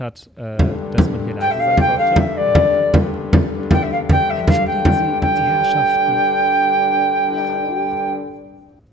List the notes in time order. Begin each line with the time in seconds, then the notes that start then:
0.59 G2 D3, frame drum
0.79 frame drum
0.98 frame drum
1.40 G5
1.50 E5
1.58 F5, frame drum
1.77 G5, frame drum
1.97 F5, frame drum
2.16 E5, frame drum
2.37 D5
2.55 frame drum
2.74 frame drum
2.94 frame drum
3.14 frame drum
3.33 frame drum
3.71 G5, frame drum
3.82 E5
3.91 F5, frame drum
4.09 G5, frame drum
4.29 E5
4.47 F5, frame drum
4.66 G5, frame drum
4.85 frame drum
5.04 frame drum
5.21 G2 D3 G5, frame drum